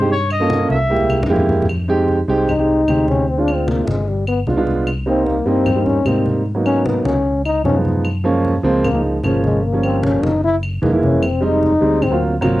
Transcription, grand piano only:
0.00 0.10 G#3 medium
0.00 0.10 C4 medium
0.00 0.11 D#4 medium
0.00 0.11 G4 medium
0.40 0.75 A#3 medium
0.40 0.75 C#4 medium
0.40 0.75 F4 medium
0.40 0.76 A4 medium
0.90 1.18 G#3 medium
0.90 1.18 A#3 medium
0.90 1.18 E4 medium
0.90 1.18 G4 medium
1.29 1.64 G#3 medium
1.29 1.64 A#3 medium
1.29 1.64 E4 medium
1.29 1.65 G4 loud
1.88 2.16 G#3 medium
1.88 2.17 C4 medium
1.88 2.17 D#4 medium
1.88 2.17 G4 loud
2.28 2.49 G#3 medium
2.28 2.49 C4 medium
2.28 2.50 D#4 medium
2.28 2.50 G4 loud
2.58 2.79 G#3 medium
2.58 2.79 C4 medium
2.58 2.80 D#4 medium
2.58 2.80 G4 medium
2.87 3.23 G#3 medium
2.87 3.23 C4 medium
2.87 3.23 D#4 medium
2.87 3.24 G4 medium
3.37 3.93 G#3 medium
3.37 3.93 C4 medium
3.37 3.94 D4 medium
3.37 3.94 F4 medium
4.47 4.54 G#3 medium
4.47 4.54 B3 medium
4.47 4.54 D4 medium
4.47 4.55 F4 medium
4.56 4.86 G#3 medium
4.56 4.87 B3 medium
4.56 4.87 D4 medium
4.56 4.87 F4 loud
5.06 5.34 G3 medium
5.06 5.34 A#3 medium
5.06 5.35 C4 medium
5.06 5.35 D#4 medium
5.46 5.67 G3 medium
5.46 5.67 A#3 medium
5.46 5.68 C4 medium
5.46 5.68 D#4 medium
5.75 5.97 G3 medium
5.75 5.97 A#3 medium
5.75 5.97 C4 medium
5.75 5.98 D#4 medium
6.05 6.41 G3 medium
6.05 6.41 A#3 medium
6.05 6.41 C4 medium
6.05 6.41 D#4 medium
6.55 7.11 F#3 medium
6.55 7.11 A#3 medium
6.55 7.12 B3 medium
6.55 7.12 D#4 medium
7.65 7.72 F3 medium
7.65 7.72 G#3 medium
7.65 7.72 B3 medium
7.65 7.73 D#4 medium
7.75 8.05 F3 medium
7.75 8.05 G#3 medium
7.75 8.05 B3 medium
7.75 8.05 D#4 medium
8.24 8.52 F3 medium
8.24 8.52 G#3 medium
8.24 8.53 A#3 medium
8.24 8.53 C#4 loud
8.63 8.85 F3 loud
8.63 8.85 G#3 medium
8.63 8.85 A#3 medium
8.63 8.85 C4 loud
8.93 9.15 F3 medium
8.93 9.15 G#3 medium
8.93 9.15 A#3 medium
8.93 9.15 D#4 medium
9.23 9.58 F3 medium
9.23 9.59 G#3 medium
9.23 9.59 A#3 medium
9.23 9.59 C#4 medium
9.72 10.29 F3 medium
9.72 10.29 G3 medium
9.72 10.29 A#3 medium
9.72 10.29 C#4 medium
10.82 10.89 E3 medium
10.82 10.90 G#3 medium
10.82 10.90 A#3 medium
10.82 10.90 D#4 loud
10.92 11.22 E3 medium
10.92 11.22 G#3 medium
10.92 11.23 A#3 medium
10.92 11.23 E4 medium
11.41 11.69 G3 medium
11.41 11.70 G#3 medium
11.41 11.70 C4 medium
11.41 11.70 D#4 loud
11.81 12.01 G3 medium
11.81 12.02 G#3 medium
11.81 12.02 C4 medium
11.81 12.02 D#4 medium
12.11 12.32 F#3 medium
12.11 12.33 A#3 medium
12.11 12.33 C4 medium
12.11 12.33 F4 medium
12.41 12.60 F#3 medium
12.41 12.60 A#3 medium
12.41 12.60 C4 medium
12.41 12.60 F4 loud

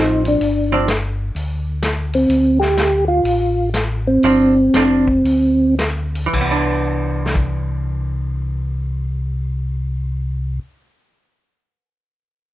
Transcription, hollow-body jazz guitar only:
0.00 0.38 F3 medium
0.00 0.38 C4 medium
0.72 0.87 F3 medium
0.72 0.87 C4 medium
0.72 0.87 D4 medium
4.24 4.53 F3 medium
4.24 4.54 C4 medium
4.24 4.54 D4 medium
4.75 5.05 F3 soft
4.75 5.05 C4 soft
4.75 5.06 D4 medium
6.26 10.57 E3 medium
6.41 10.71 B3 soft
6.51 10.81 D4 medium

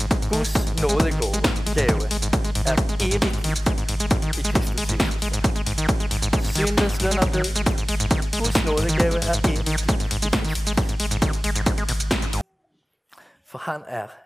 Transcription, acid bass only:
0.00 0.06 G#2 medium
0.11 0.17 G#3 medium
0.22 0.28 G#2 loud
0.33 0.42 D#3 loud
0.55 0.62 G#3 medium
0.67 0.73 G#2 medium
0.77 0.84 G#2 medium
0.89 0.95 G#3 medium
1.00 1.06 G#2 loud
1.11 1.20 D#3 loud
1.33 1.39 G#3 medium
1.44 1.50 G#2 medium
1.56 1.61 G#2 medium
1.66 1.73 G#3 medium
1.78 1.84 G#2 loud
1.88 1.98 D#3 loud
2.11 2.17 G#3 medium
2.22 2.28 G#2 medium
2.33 2.39 G#2 medium
2.44 2.50 G#3 medium
2.55 2.62 G#2 loud
2.67 2.76 D#3 loud
2.89 2.95 G#3 medium
3.00 3.06 G#2 medium
3.11 3.17 G#2 medium
3.22 3.28 G#3 medium
3.33 3.39 G#2 loud
3.44 3.54 D#3 loud
3.67 3.73 G#3 medium
3.78 3.84 G#2 medium
3.89 3.95 G#2 medium
4.00 4.06 G#3 medium
4.11 4.17 G#2 loud
4.22 4.31 D#3 loud
4.44 4.50 G#3 medium
4.55 4.62 G#2 medium
4.67 4.73 G#2 medium
4.78 4.84 G#3 medium
4.89 4.95 G#2 loud
5.00 5.09 D#3 loud
5.22 5.28 G#3 medium
5.33 5.39 G#2 medium
5.44 5.50 G#2 medium
5.56 5.62 G#3 medium
5.66 5.73 G#2 loud
5.78 5.87 D#3 loud
6.00 6.06 G#3 medium
6.11 6.17 G#2 medium
6.22 6.28 G#2 medium
6.33 6.39 G#3 medium
6.44 6.50 G#2 loud
6.55 6.65 D#3 loud
6.77 6.84 G#3 medium
6.89 6.95 G#2 medium
7.00 7.06 G#2 medium
7.11 7.17 G#3 medium
7.22 7.28 G#2 loud
7.33 7.42 D#3 loud
7.56 7.62 G#3 medium
7.66 7.73 G#2 medium
7.78 7.84 G#2 medium
7.89 7.95 G#3 medium
8.00 8.06 G#2 loud
8.11 8.20 D#3 loud
8.33 8.39 G#3 medium
8.44 8.50 G#2 medium
8.55 8.62 G#2 medium
8.67 8.73 G#3 medium
8.78 8.84 G#2 loud
8.89 8.98 D#3 loud
9.11 9.17 G#3 medium
9.22 9.28 G#2 medium
9.34 9.39 G#2 medium
9.44 9.51 G#3 medium
9.56 9.62 G#2 loud
9.67 9.76 D#3 loud
9.89 9.95 G#3 medium
10.00 10.06 G#2 medium
10.11 10.17 G#2 medium
10.22 10.28 G#3 medium
10.33 10.39 G#2 loud
10.44 10.53 D#3 loud
10.67 10.73 G#3 medium
10.77 10.84 G#2 medium
10.89 10.95 G#2 medium
11.00 11.06 G#3 medium
11.11 11.17 G#2 loud
11.22 11.31 D#3 loud
11.44 11.50 G#3 medium
11.55 11.61 G#2 medium
11.66 11.73 G#2 medium
11.78 11.84 G#3 medium
11.89 11.92 B2 medium
12.11 12.15 G#1 medium
12.22 12.26 G#2 loud
12.33 12.41 G#2 medium

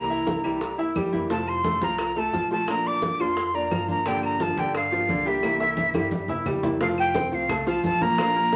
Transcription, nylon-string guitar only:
0.00 0.43 C3 medium
0.00 0.44 E3 medium
0.00 0.44 A#3 medium
0.00 0.44 C4 medium
0.00 0.43 E4 medium
0.44 0.60 E3 medium
0.44 0.60 A#3 medium
0.44 0.60 C4 medium
0.44 0.61 E4 medium
0.61 muted nylon-string guitar stroke medium
0.78 1.13 A#3 soft
0.78 1.12 C4 soft
0.78 1.11 E4 medium
1.13 1.30 E3 medium
1.13 1.30 A#3 soft
1.13 1.30 C4 medium
1.13 1.29 E4 medium
1.30 1.81 C3 medium
1.30 1.83 F3 medium
1.30 1.82 A3 medium
1.30 1.81 C4 medium
1.30 1.81 F4 medium
1.81 1.99 F3 medium
1.81 1.99 A3 medium
1.81 1.99 C4 medium
1.81 1.98 F4 medium
1.99 muted nylon-string guitar stroke medium
2.16 2.51 A3 soft
2.16 2.50 C4 soft
2.16 2.49 F4 soft
2.51 2.67 F3 medium
2.51 2.68 A3 medium
2.51 2.68 C4 medium
2.51 2.67 F4 medium
2.68 3.37 F3 medium
2.68 3.21 A#3 medium
2.68 3.20 D4 medium
2.68 3.19 F4 medium
3.19 3.36 A#3 medium
3.19 3.36 D4 soft
3.19 3.36 F4 medium
3.37 muted nylon-string guitar stroke soft
3.54 3.89 A#3 soft
3.54 3.88 D4 soft
3.54 3.87 F4 soft
3.88 4.05 A#3 medium
3.88 4.05 D4 medium
3.88 4.05 F4 medium
4.05 4.56 D3 medium
4.05 4.57 F3 medium
4.05 4.58 A#3 medium
4.05 4.57 D4 medium
4.05 4.57 G4 medium
4.57 4.73 F3 medium
4.57 4.73 A#3 medium
4.57 4.74 D4 medium
4.57 4.74 G4 medium
4.74 muted nylon-string guitar stroke medium
4.91 5.26 A#3 soft
4.91 5.25 D4 soft
4.91 5.24 G4 soft
5.25 5.43 F3 medium
5.25 5.42 A#3 medium
5.25 5.43 D4 medium
5.25 5.42 G4 medium
5.42 5.94 C3 medium
5.42 5.94 E3 medium
5.42 5.94 A#3 medium
5.42 5.94 C4 medium
5.42 5.93 E4 medium
5.94 6.11 E3 soft
5.94 6.11 A#3 medium
5.94 6.11 C4 medium
5.94 6.11 E4 medium
6.29 6.63 A#3 soft
6.29 6.63 C4 soft
6.29 6.62 E4 soft
6.63 6.80 E3 medium
6.63 6.81 A#3 medium
6.63 6.80 C4 medium
6.63 6.80 E4 medium
6.80 7.31 C3 medium
6.80 7.33 F3 medium
6.80 7.32 A3 medium
6.80 7.31 C4 medium
6.80 7.31 F4 medium
7.32 7.48 F3 medium
7.32 7.49 A3 medium
7.32 7.49 C4 medium
7.32 7.49 F4 medium
7.49 muted nylon-string guitar stroke medium
7.66 8.01 A3 soft
7.66 8.00 C4 soft
7.66 7.99 F4 soft
8.01 8.17 F3 medium
8.01 8.18 A3 medium
8.01 8.18 C4 medium
8.01 8.17 F4 medium
8.18 8.55 F3 medium
8.18 8.55 A#3 medium
8.18 8.55 D4 medium
8.18 8.55 F4 medium

